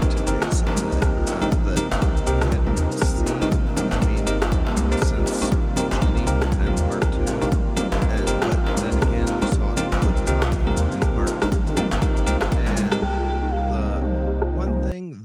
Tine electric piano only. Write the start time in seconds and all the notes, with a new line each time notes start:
0.02 C4 D#4 G4 A#4
0.27 C4 D#4 G4 A#4
0.67 C4 D#4 G4 A#4
1.02 C4 D#4 G4 A#4
1.42 C4 D#4 G4 A#4
1.77 C4 D#4 G4 A#4
2.02 C4 D#4 G4 A#4
2.27 C4 D#4 G4 A#4
2.67 C4 D#4 G4 A#4
3.02 C4 D#4 G4 A#4
3.41 C4 D#4 G4 A#4
3.77 C4 D#4 G4 A#4
4.02 C4 D#4 G4 A#4
4.27 C4 D#4 G4 A#4
4.52 C4 D#4 G4 A#4
4.92 C4 D#4 G4 A#4
5.02 C4 D#4 A#4
5.42 C4 D#4 G4 A#4
5.77 C4 D#4 G4 A#4
6.02 C4 D#4 G4 A#4
6.27 C4 D#4 G4 A#4
6.66 C4 D#4 G4 A#4
7.02 C4 D#4 G4 A#4
7.42 C4 D#4 G4 A#4
7.77 C4 D#4 G4 A#4
8.02 C4 D#4 G4 A#4
8.27 C4 D#4 G4 A#4
8.67 C4 D#4 G4 A#4
9.02 C4 D#4 G4 A#4
9.42 C4 D#4 G4 A#4
9.77 C4 D#4 G4 A#4
10.02 C4 D#4 G4 A#4
10.27 C4 D#4 G4 A#4
10.67 C4 D#4 G4 A#4
11.02 C4 D#4 G4 A#4
11.42 C4 D#4 G4 A#4
11.77 C4 D#4 G4 A#4
12.02 C4 D#4 G4 A#4
12.26 C4 D#4 G4 A#4
12.52 C4 D#4 G4 A#4
12.92 C4 D#4 G4 A#4